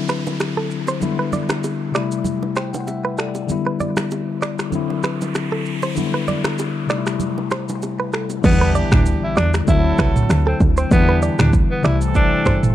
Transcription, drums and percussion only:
0.09 finger snap, cross-stick, high bongo, shaker
0.27 low bongo, shaker
0.40 finger snap, cross-stick, high bongo, shaker
0.71 shaker
0.87 high bongo, shaker
1.02 low conga, shaker
1.33 low bongo, low conga, shaker
1.49 finger snap, cross-stick, low bongo, shaker
1.64 high bongo, shaker
1.95 finger snap, cross-stick, shaker
2.12 shaker
2.24 low conga, shaker
2.43 low bongo
2.56 finger snap, cross-stick, high bongo, shaker
2.74 low bongo, shaker
2.88 high bongo, shaker
3.18 finger snap, cross-stick, shaker
3.35 high bongo, shaker
3.49 low conga, shaker
3.80 low bongo, low conga, shaker
3.97 finger snap, cross-stick, low bongo, shaker
4.11 high bongo, shaker
4.42 finger snap, cross-stick, shaker
4.59 finger snap, cross-stick, shaker
4.72 low conga, shaker
4.90 low bongo
5.03 finger snap, cross-stick, high bongo, shaker
5.21 low bongo, shaker
5.35 finger snap, cross-stick, high bongo, shaker
5.65 shaker
5.82 high bongo, shaker
5.97 low conga, shaker
6.28 low bongo, low conga, shaker
6.44 finger snap, cross-stick, low bongo, shaker
6.59 high bongo, shaker
6.90 finger snap, cross-stick, shaker
7.07 finger snap, cross-stick, shaker
7.20 low conga, shaker
7.38 low bongo
7.51 finger snap, cross-stick, high bongo, shaker
7.69 low bongo, shaker
7.82 high bongo, shaker
8.13 finger snap, cross-stick, shaker
8.30 high bongo, shaker
8.44 kick, crash, shaker
8.75 shaker
8.92 finger snap, kick, cross-stick, mid tom, shaker
9.06 shaker
9.37 finger snap, cross-stick, shaker
9.54 finger snap, cross-stick, shaker
9.68 kick, shaker
9.98 finger snap, kick, cross-stick, shaker
10.16 mid tom, shaker
10.30 finger snap, cross-stick, shaker
10.60 kick, shaker
10.77 shaker
10.91 kick, shaker
11.22 shaker
11.39 finger snap, cross-stick, mid tom, shaker
11.53 kick, shaker
11.84 finger snap, cross-stick, shaker
12.01 shaker
12.15 kick, shaker
12.46 finger snap, kick, cross-stick, shaker
12.63 mid tom, shaker

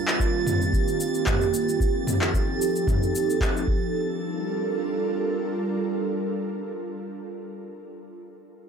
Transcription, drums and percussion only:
0.08 clap, shaker
0.20 kick, shaker
0.47 mid tom, shaker
0.62 shaker
0.73 kick, shaker
0.88 shaker
1.00 shaker
1.15 shaker
1.26 kick, clap, mid tom, shaker
1.41 shaker
1.54 shaker
1.69 shaker
1.80 kick, shaker
2.07 mid tom, shaker
2.22 clap, shaker
2.34 kick, shaker
2.62 shaker
2.76 shaker
2.87 kick, mid tom, shaker
3.03 shaker
3.15 shaker
3.30 shaker
3.41 kick, clap, shaker
3.57 shaker
3.68 kick

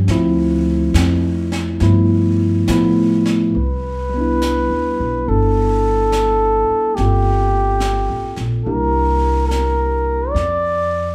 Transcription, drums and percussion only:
0.08 brush sweep, snare
0.94 snare, hi-hat pedal
1.52 snare
1.80 brush sweep, snare
2.68 snare, hi-hat pedal
3.26 snare
3.53 brush sweep
4.42 snare, hi-hat pedal
5.28 brush sweep
6.12 snare, hi-hat pedal
6.97 brush sweep, snare
7.80 snare, hi-hat pedal
8.36 snare
8.65 brush sweep
9.51 snare, hi-hat pedal
10.36 brush sweep, snare

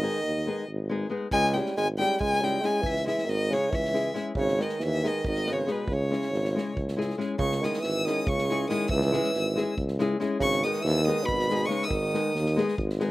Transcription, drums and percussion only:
1.31 kick
1.45 snare
1.55 snare
1.66 snare
1.77 snare
2.00 snare
2.21 kick
2.33 snare
2.44 snare
2.62 snare
2.83 kick
2.96 snare
3.07 snare
3.18 snare
3.29 snare
3.53 snare
3.73 kick
3.85 snare
3.95 snare
4.15 snare
4.35 kick
4.48 snare
4.60 snare
4.69 snare
4.80 snare
5.04 snare
5.25 kick
5.35 snare
5.46 snare
5.67 snare
5.88 kick
6.12 snare
6.22 snare
6.34 snare
6.45 snare
6.58 snare
6.77 kick
6.88 snare
7.00 snare
7.10 snare
7.20 snare
7.39 kick
7.52 snare
7.63 snare
7.73 snare
7.83 snare
8.07 snare
8.27 kick
8.38 snare
8.49 snare
8.69 snare
8.89 kick
9.01 snare
9.13 snare
9.23 snare
9.34 snare
9.57 snare
9.78 kick
9.88 snare
9.99 snare
10.20 snare
10.41 kick
10.52 snare
10.63 snare
10.73 snare
10.85 snare
11.08 snare
11.29 kick
11.39 snare
11.50 snare
11.70 snare
11.91 kick
12.14 snare
12.35 snare
12.46 snare
12.57 snare
12.68 snare
12.78 kick
12.89 snare
13.00 snare

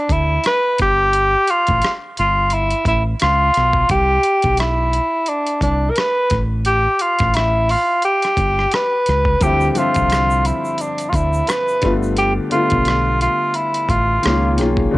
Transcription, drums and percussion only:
0.09 kick, closed hi-hat
0.44 cross-stick, closed hi-hat
0.78 kick, cross-stick, closed hi-hat
1.13 closed hi-hat
1.48 closed hi-hat
1.67 kick, closed hi-hat
1.82 cross-stick, closed hi-hat
2.17 closed hi-hat
2.50 closed hi-hat
2.70 closed hi-hat
2.85 kick, closed hi-hat
3.20 cross-stick, closed hi-hat
3.54 cross-stick, closed hi-hat
3.73 kick
3.89 kick, closed hi-hat
4.23 closed hi-hat
4.42 kick, closed hi-hat
4.57 cross-stick, closed hi-hat
4.93 closed hi-hat
5.26 closed hi-hat
5.47 closed hi-hat
5.61 kick, closed hi-hat
5.96 cross-stick, closed hi-hat
6.30 kick, cross-stick, closed hi-hat
6.65 closed hi-hat
6.99 closed hi-hat
7.19 kick, cross-stick, closed hi-hat
7.34 cross-stick, closed hi-hat
7.69 open hi-hat
8.02 closed hi-hat
8.22 cross-stick, closed hi-hat
8.37 kick, closed hi-hat
8.59 cross-stick
8.71 cross-stick, closed hi-hat
9.06 cross-stick, closed hi-hat
9.25 kick
9.41 kick, closed hi-hat, shaker
9.61 shaker
9.75 closed hi-hat, shaker
9.94 kick, closed hi-hat, shaker
10.10 finger snap, cross-stick, closed hi-hat, shaker
10.30 shaker
10.45 closed hi-hat, shaker
10.65 shaker
10.78 closed hi-hat, shaker
10.98 closed hi-hat, shaker
11.13 kick, closed hi-hat, shaker
11.33 shaker
11.47 finger snap, cross-stick, closed hi-hat, shaker
11.68 shaker
11.82 kick, cross-stick, closed hi-hat
12.03 shaker
12.17 closed hi-hat
12.51 closed hi-hat
12.70 kick, closed hi-hat
12.85 cross-stick, closed hi-hat
13.21 closed hi-hat
13.54 closed hi-hat
13.74 closed hi-hat
13.89 kick, closed hi-hat
14.23 cross-stick, closed hi-hat
14.58 cross-stick, closed hi-hat
14.77 kick

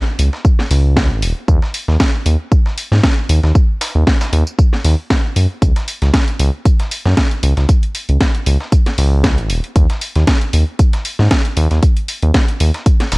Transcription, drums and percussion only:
0.19 open hi-hat, tambourine
0.33 snare
0.45 kick, tambourine
0.59 snare
0.71 open hi-hat
0.97 kick, snare, tambourine
1.22 open hi-hat, tambourine
1.48 kick, tambourine
1.62 snare
1.74 open hi-hat, tambourine
1.88 snare
2.00 kick, snare, tambourine
2.26 open hi-hat, tambourine
2.52 kick, tambourine
2.66 snare
2.78 open hi-hat, tambourine
2.92 snare
3.03 kick, snare, tambourine
3.29 open hi-hat, tambourine
3.43 snare
3.55 kick, tambourine
3.81 snare, open hi-hat, tambourine
4.07 kick, snare, tambourine
4.21 snare, tambourine
4.33 open hi-hat
4.47 tambourine
4.59 kick, tambourine
4.73 snare
4.84 open hi-hat
5.10 kick, snare, tambourine
5.36 open hi-hat, tambourine
5.62 kick, closed hi-hat, tambourine
5.76 snare, closed hi-hat
5.88 open hi-hat, tambourine
6.02 snare, closed hi-hat
6.14 kick, snare, closed hi-hat, tambourine
6.28 closed hi-hat
6.40 open hi-hat, tambourine
6.65 kick, closed hi-hat, tambourine
6.79 snare, closed hi-hat
6.91 open hi-hat, tambourine
7.05 snare
7.17 kick, snare, closed hi-hat, tambourine
7.31 closed hi-hat
7.43 open hi-hat, tambourine
7.57 snare, closed hi-hat
7.69 kick, closed hi-hat, tambourine
7.83 closed hi-hat
7.95 open hi-hat, tambourine
8.09 closed hi-hat
8.21 kick, snare, closed hi-hat, tambourine
8.35 closed hi-hat
8.46 open hi-hat, tambourine
8.61 snare
8.72 kick, closed hi-hat, tambourine
8.86 snare, closed hi-hat
8.98 open hi-hat
9.24 kick, snare, closed hi-hat, tambourine
9.38 closed hi-hat
9.50 open hi-hat, tambourine
9.64 closed hi-hat
9.76 kick, closed hi-hat, tambourine
9.90 snare, closed hi-hat
10.01 open hi-hat, tambourine
10.16 snare, closed hi-hat
10.27 kick, snare, closed hi-hat, tambourine
10.41 closed hi-hat
10.53 open hi-hat, tambourine
10.79 kick, closed hi-hat, tambourine
10.93 snare, closed hi-hat
11.05 open hi-hat, tambourine
11.19 snare
11.31 kick, snare, closed hi-hat, tambourine
11.45 closed hi-hat
11.57 open hi-hat, tambourine
11.71 snare, closed hi-hat
11.83 kick, closed hi-hat, tambourine
11.97 closed hi-hat
12.08 open hi-hat, tambourine
12.23 closed hi-hat
12.34 kick, snare, closed hi-hat, tambourine
12.48 closed hi-hat
12.60 open hi-hat, tambourine
12.74 snare, closed hi-hat
12.86 kick, closed hi-hat, tambourine
13.00 snare, closed hi-hat
13.12 snare, open hi-hat, tambourine

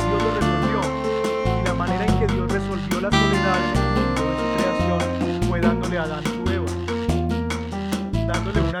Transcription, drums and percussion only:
0.20 high conga, high timbale, claves, maracas
0.41 high bongo, low bongo, short guiro, maracas
0.62 high bongo, high conga, short guiro, maracas
0.82 high bongo, high timbale, long guiro, claves, maracas
1.04 high bongo, high conga, maracas
1.24 high bongo, high conga, high timbale, short guiro, maracas
1.45 high conga, short guiro, maracas
1.66 high bongo, high conga, high timbale, long guiro, claves, maracas
1.87 high conga, high timbale, maracas
2.08 high bongo, low bongo, high conga, high timbale, low timbale, short guiro, maracas
2.29 high bongo, high conga, high timbale, short guiro, claves, maracas
2.49 high bongo, high conga, high timbale, long guiro, maracas
2.71 high bongo, high conga, maracas
2.91 high bongo, high conga, high timbale, short guiro, claves, maracas
3.12 high timbale, short guiro, maracas
3.33 high bongo, long guiro, maracas
3.54 high bongo, high conga, high timbale, claves, maracas
3.75 high bongo, low bongo, high conga, short guiro, maracas
3.96 high bongo, high conga, short guiro, maracas
4.16 high bongo, high conga, high timbale, long guiro, claves, maracas
4.38 high bongo, high conga, maracas
4.58 high bongo, high conga, high timbale, short guiro, maracas
4.79 high conga, short guiro, maracas
5.00 high bongo, high conga, high timbale, long guiro, claves, maracas
5.21 high conga, high timbale, maracas
5.42 high bongo, low bongo, high conga, short guiro, maracas
5.63 high bongo, high conga, low timbale, short guiro, claves, maracas
5.83 high bongo, high timbale, long guiro, maracas
6.04 high bongo, high conga, maracas
6.25 high bongo, high conga, high timbale, short guiro, claves, maracas
6.46 high timbale, short guiro, maracas
6.67 high bongo, high conga, long guiro, maracas
6.88 high bongo, high conga, high timbale, claves, maracas
7.09 high bongo, low bongo, short guiro, maracas
7.29 high bongo, high conga, short guiro, maracas
7.50 high bongo, high conga, high timbale, long guiro, claves, maracas
7.72 high bongo, high conga, maracas
7.92 high bongo, high conga, high timbale, short guiro, maracas
8.14 high conga, short guiro, maracas
8.34 high bongo, high conga, high timbale, long guiro, claves, maracas
8.55 high conga, high timbale, maracas

